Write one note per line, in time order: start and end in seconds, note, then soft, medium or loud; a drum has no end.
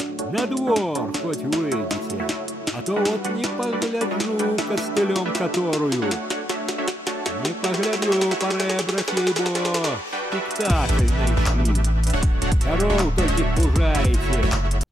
0.00 0.17 D1 medium
0.00 0.17 A3 medium
0.00 0.17 D4 medium
0.00 0.17 F#4 medium
0.00 0.17 C#5 medium
0.00 0.17 F#5 loud
0.19 0.36 D1 medium
0.19 0.29 A3 medium
0.19 0.29 D4 medium
0.19 0.29 F#4 medium
0.19 0.29 C#5 medium
0.19 0.29 F#5 medium
0.19 closed hi-hat medium
0.38 0.65 D1 medium
0.38 0.65 A3 medium
0.38 0.65 D4 medium
0.38 0.65 F#4 medium
0.38 0.65 C#5 medium
0.38 0.65 E5 medium
0.38 snare soft
0.38 closed hi-hat medium
0.57 closed hi-hat medium
0.67 0.93 D1 medium
0.67 0.77 A3 medium
0.67 0.77 D4 medium
0.67 0.77 F#4 medium
0.67 0.77 C#5 medium
0.67 0.77 E5 medium
0.76 snare medium
0.76 closed hi-hat medium
0.95 1.13 D1 medium
0.95 1.12 A3 medium
0.95 1.12 D4 medium
0.95 1.12 F#4 medium
0.95 1.12 C#5 medium
0.95 1.12 A5 medium
0.95 closed hi-hat medium
1.14 1.51 D1 medium
1.14 1.50 A3 medium
1.14 1.50 D4 medium
1.14 1.50 F#4 medium
1.14 1.50 C#5 medium
1.14 1.50 E5 medium
1.14 snare medium
1.14 closed hi-hat medium
1.33 closed hi-hat medium
1.53 1.70 F#1 medium
1.53 1.70 A3 medium
1.53 1.70 E4 medium
1.53 1.70 F#4 medium
1.53 1.70 C#5 medium
1.53 1.70 E5 medium
1.53 snare medium
1.53 closed hi-hat medium
1.72 1.89 F#1 medium
1.72 1.89 A3 medium
1.72 1.89 E4 medium
1.72 1.89 F#4 medium
1.72 1.89 C#5 medium
1.72 1.89 E5 loud
1.72 closed hi-hat medium
1.91 2.18 F#1 medium
1.91 2.17 A3 medium
1.91 2.17 E4 medium
1.91 2.17 F#4 medium
1.91 2.17 C#5 medium
1.91 2.17 E5 loud
1.91 snare medium
1.91 closed hi-hat medium
2.10 closed hi-hat medium
2.20 2.27 F#1 loud
2.20 2.27 A3 medium
2.20 2.27 E4 medium
2.20 2.27 F#4 medium
2.20 2.27 C#5 medium
2.20 2.27 E5 medium
2.29 2.98 F#1 medium
2.29 2.94 A3 medium
2.29 2.94 E4 medium
2.29 2.94 F#4 medium
2.29 2.94 C#5 medium
2.29 2.94 E5 medium
2.29 snare medium
2.29 closed hi-hat medium
2.48 closed hi-hat medium
2.67 snare medium
2.67 closed hi-hat medium
2.86 closed hi-hat medium
2.96 3.23 E1 medium
2.96 3.22 G3 medium
2.96 3.22 D4 medium
2.96 3.22 F#4 medium
2.96 3.22 B4 medium
2.96 3.22 F#5 loud
3.05 snare medium
3.05 closed hi-hat medium
3.25 3.42 E1 medium
3.25 3.35 G3 medium
3.25 3.35 D4 medium
3.25 3.35 F#4 medium
3.25 3.35 B4 medium
3.25 3.35 F#5 loud
3.25 closed hi-hat medium
3.44 3.71 E1 medium
3.44 3.70 G3 medium
3.44 3.70 D4 medium
3.44 3.70 F#4 medium
3.44 3.70 B4 medium
3.44 3.70 D5 medium
3.44 snare medium
3.44 closed hi-hat medium
3.63 closed hi-hat medium
3.73 3.99 E1 medium
3.73 3.82 G3 medium
3.73 3.82 D4 medium
3.73 3.82 F#4 medium
3.73 3.82 B4 medium
3.73 3.82 D5 medium
3.82 snare medium
3.82 closed hi-hat medium
4.01 4.09 E1 loud
4.01 4.09 G3 medium
4.01 4.09 D4 medium
4.01 4.09 F#4 medium
4.01 4.09 B4 medium
4.01 4.09 D5 medium
4.01 closed hi-hat medium
4.11 4.37 E1 medium
4.11 4.37 G3 medium
4.11 4.37 D4 medium
4.11 4.37 F#4 medium
4.11 4.37 B4 medium
4.11 4.37 E5 medium
4.20 snare medium
4.20 closed hi-hat medium
4.39 4.57 E1 medium
4.39 4.50 G3 medium
4.39 4.50 D4 medium
4.39 4.50 F#4 medium
4.39 4.50 B4 medium
4.39 4.50 G5 medium
4.39 closed hi-hat medium
4.58 4.76 A1 loud
4.58 4.75 A3 medium
4.58 4.75 D4 medium
4.58 4.75 G4 medium
4.58 4.75 B4 medium
4.58 4.75 E5 medium
4.58 snare medium
4.58 closed hi-hat medium
4.77 4.95 A1 medium
4.77 4.94 A3 medium
4.77 4.94 D4 medium
4.77 4.94 G4 medium
4.77 4.94 B4 medium
4.77 4.94 E5 loud
4.77 snare medium
4.77 closed hi-hat medium
4.97 5.24 A1 medium
4.97 5.23 A3 medium
4.97 5.23 D4 medium
4.97 5.23 G4 medium
4.97 5.23 B4 medium
4.97 5.23 E5 loud
4.97 snare medium
4.97 closed hi-hat medium
5.16 snare medium
5.16 closed hi-hat medium
5.26 5.33 A1 medium
5.26 5.33 A3 medium
5.26 5.33 D4 medium
5.26 5.33 G4 medium
5.26 5.33 B4 medium
5.26 5.33 E5 medium
5.35 6.03 A1 loud
5.35 6.00 A3 medium
5.35 6.00 D4 medium
5.35 6.00 G4 medium
5.35 6.00 B4 medium
5.35 6.00 E5 medium
5.35 snare medium
5.35 closed hi-hat medium
5.54 snare medium
5.54 closed hi-hat medium
5.73 snare medium
5.73 closed hi-hat medium
5.92 snare medium
5.92 closed hi-hat medium
6.02 6.29 D1 medium
6.02 6.28 A3 medium
6.02 6.28 D4 medium
6.02 6.28 F#4 medium
6.02 6.28 C#5 medium
6.02 6.28 F#5 loud
6.11 snare medium
6.11 closed hi-hat medium
6.30 6.48 D1 medium
6.30 6.41 A3 medium
6.30 6.41 D4 medium
6.30 6.41 F#4 medium
6.30 6.41 C#5 medium
6.30 6.41 F#5 loud
6.30 snare medium
6.30 closed hi-hat medium
6.49 6.76 D1 medium
6.49 6.76 A3 medium
6.49 6.76 D4 medium
6.49 6.76 F#4 medium
6.49 6.76 C#5 medium
6.49 6.76 E5 medium
6.49 snare medium
6.49 closed hi-hat medium
6.68 snare medium
6.68 closed hi-hat medium
6.78 7.05 D1 loud
6.78 6.88 A3 medium
6.78 6.88 D4 medium
6.78 6.88 F#4 medium
6.78 6.88 C#5 medium
6.78 6.88 E5 loud
6.88 snare medium
6.88 closed hi-hat medium
7.07 7.24 D1 loud
7.07 7.24 A3 medium
7.07 7.24 D4 medium
7.07 7.24 F#4 medium
7.07 7.24 C#5 medium
7.07 7.24 A5 medium
7.07 snare medium
7.07 closed hi-hat medium
7.26 7.62 D1 loud
7.26 7.62 A3 medium
7.26 7.62 D4 medium
7.26 7.62 F#4 medium
7.26 7.62 C#5 medium
7.26 7.62 E5 medium
7.26 snare medium
7.26 closed hi-hat medium
7.45 snare medium
7.45 closed hi-hat medium
7.64 7.81 F#1 medium
7.64 7.81 A3 medium
7.64 7.81 E4 medium
7.64 7.81 F#4 medium
7.64 7.81 C#5 medium
7.64 7.81 E5 loud
7.64 snare medium
7.64 closed hi-hat medium
7.74 snare medium
7.83 8.00 F#1 loud
7.83 8.00 A3 loud
7.83 8.00 E4 medium
7.83 8.00 F#4 medium
7.83 8.00 C#5 medium
7.83 8.00 E5 loud
7.83 snare loud
7.83 closed hi-hat medium
7.93 snare medium
8.02 8.29 F#1 medium
8.02 8.29 A3 medium
8.02 8.29 E4 medium
8.02 8.29 F#4 medium
8.02 8.29 C#5 medium
8.02 8.29 E5 loud
8.02 snare medium
8.02 closed hi-hat medium
8.12 snare medium
8.21 snare medium
8.21 closed hi-hat medium
8.31 8.39 F#1 medium
8.31 8.38 A3 medium
8.31 8.38 E4 medium
8.31 8.38 F#4 medium
8.31 8.38 C#5 medium
8.31 8.38 E5 medium
8.31 snare medium
8.40 9.06 F#1 loud
8.40 9.05 A3 medium
8.40 9.05 E4 medium
8.40 9.05 F#4 medium
8.40 9.05 C#5 medium
8.40 9.05 E5 medium
8.40 snare loud
8.40 closed hi-hat medium
8.50 snare medium
8.60 snare loud
8.60 closed hi-hat medium
8.70 snare medium
8.79 snare loud
8.79 closed hi-hat medium
8.89 snare medium
8.98 snare loud
8.98 closed hi-hat medium
9.08 9.34 E1 loud
9.08 9.34 G3 medium
9.08 9.34 D4 medium
9.08 9.34 F#4 medium
9.08 9.34 B4 medium
9.08 9.34 F#5 loud
9.08 snare medium
9.17 snare loud
9.17 closed hi-hat medium
9.27 snare medium
9.36 9.53 E1 loud
9.36 9.46 G3 medium
9.36 9.46 D4 medium
9.36 9.46 F#4 medium
9.36 9.46 B4 medium
9.36 9.46 F#5 loud
9.36 snare loud
9.36 closed hi-hat medium
9.46 snare medium
9.55 9.82 E1 loud
9.55 9.82 G3 medium
9.55 9.82 D4 medium
9.55 9.82 F#4 medium
9.55 9.82 B4 medium
9.55 9.82 D5 medium
9.55 snare loud
9.55 closed hi-hat medium
9.65 snare medium
9.74 snare loud
9.74 closed hi-hat medium
9.84 9.93 E1 loud
9.84 9.94 G3 medium
9.84 9.94 D4 medium
9.84 9.94 F#4 medium
9.84 9.94 B4 medium
9.84 9.94 D5 loud
9.84 snare medium
10.13 10.29 G3 medium
10.13 10.29 D4 medium
10.13 10.29 F#4 medium
10.13 10.29 B4 medium
10.13 10.29 G5 medium
10.32 10.68 G3 medium
10.32 10.68 D4 medium
10.32 10.68 F#4 medium
10.32 10.68 B4 medium
10.32 10.68 E5 loud
10.51 closed hi-hat medium
10.56 closed hi-hat medium
10.61 closed hi-hat medium
10.65 closed hi-hat medium
10.70 10.87 A1 loud
10.70 10.87 A3 medium
10.70 10.87 D4 medium
10.70 10.87 G4 medium
10.70 10.87 B4 medium
10.70 10.87 E5 loud
10.70 kick loud
10.70 closed hi-hat medium
10.70 crash loud
10.89 11.06 A1 loud
10.89 11.06 A3 medium
10.89 11.06 D4 medium
10.89 11.06 G4 medium
10.89 11.06 B4 medium
10.89 11.06 E5 loud
10.89 closed hi-hat medium
10.99 kick loud
10.99 closed hi-hat medium
11.08 11.35 A1 medium
11.08 11.35 A3 medium
11.08 11.35 D4 medium
11.08 11.35 G4 medium
11.08 11.35 B4 medium
11.08 11.35 E5 loud
11.08 closed hi-hat medium
11.27 closed hi-hat medium
11.37 11.44 A1 loud
11.37 11.44 A3 medium
11.37 11.44 D4 medium
11.37 11.44 G4 medium
11.37 11.44 B4 medium
11.37 11.44 E5 medium
11.46 12.11 A1 loud
11.46 12.11 A3 medium
11.46 12.11 D4 medium
11.46 12.11 G4 medium
11.46 12.11 B4 medium
11.46 12.11 E5 medium
11.46 clap loud
11.46 closed hi-hat medium
11.65 closed hi-hat medium
11.75 closed hi-hat medium
11.84 closed hi-hat medium
12.04 closed hi-hat medium
12.07 closed hi-hat medium
12.10 12.40 D1 medium
12.10 12.40 A3 medium
12.10 12.40 D4 medium
12.10 12.40 F#4 medium
12.10 12.40 C#5 medium
12.10 12.40 F#5 loud
12.10 closed hi-hat medium
12.23 kick loud
12.23 closed hi-hat medium
12.42 12.59 D1 loud
12.42 12.52 A3 medium
12.42 12.52 D4 medium
12.42 12.52 F#4 medium
12.42 12.52 C#5 medium
12.42 12.52 F#5 loud
12.42 closed hi-hat medium
12.52 kick loud
12.52 closed hi-hat medium
12.61 12.88 D1 loud
12.61 12.88 A3 medium
12.61 12.88 D4 medium
12.61 12.88 F#4 medium
12.61 12.88 C#5 medium
12.61 12.88 E5 medium
12.61 closed hi-hat medium
12.80 closed hi-hat medium
12.90 13.16 D1 medium
12.90 13.00 A3 medium
12.90 12.99 D4 medium
12.90 12.99 F#4 medium
12.90 12.99 C#5 medium
12.90 12.99 E5 loud
12.99 clap loud
12.99 closed hi-hat medium
13.18 13.26 D1 loud
13.18 13.26 A3 medium
13.18 13.26 D4 medium
13.18 13.26 F#4 medium
13.18 13.26 C#5 medium
13.18 13.26 E5 loud
13.18 closed hi-hat medium
13.28 13.58 D1 loud
13.28 13.54 A3 medium
13.28 13.54 D4 medium
13.28 13.54 F#4 medium
13.28 13.54 C#5 medium
13.28 13.54 E5 medium
13.28 closed hi-hat medium
13.37 closed hi-hat medium
13.56 13.74 D2 medium
13.56 13.67 A3 medium
13.56 13.67 D4 medium
13.56 13.67 F#4 medium
13.56 13.67 C#5 medium
13.56 13.67 A5 medium
13.56 kick medium
13.56 closed hi-hat soft
13.60 closed hi-hat medium
13.63 closed hi-hat medium
13.76 13.93 F#1 loud
13.76 13.92 A3 medium
13.76 13.92 E4 medium
13.76 13.92 F#4 medium
13.76 13.92 C#5 medium
13.76 13.92 E5 loud
13.76 kick loud
13.76 closed hi-hat medium
13.95 14.12 F#1 loud
13.95 14.12 A3 loud
13.95 14.12 E4 medium
13.95 14.12 F#4 medium
13.95 14.12 C#5 medium
13.95 14.12 E5 loud
13.95 closed hi-hat medium
14.05 kick loud
14.05 closed hi-hat medium
14.14 14.41 F#1 medium
14.14 14.40 A3 medium
14.14 14.40 E4 medium
14.14 14.40 F#4 medium
14.14 14.40 C#5 medium
14.14 14.40 E5 loud
14.14 closed hi-hat medium
14.33 closed hi-hat medium
14.43 14.50 F#1 loud
14.43 14.50 A3 medium
14.43 14.50 E4 medium
14.43 14.50 F#4 medium
14.43 14.50 C#5 medium
14.43 14.50 E5 medium
14.52 14.83 F#1 loud
14.52 14.83 A3 medium
14.52 14.83 E4 medium
14.52 14.83 C#5 medium
14.52 14.83 E5 medium
14.52 clap loud
14.52 closed hi-hat medium
14.71 closed hi-hat medium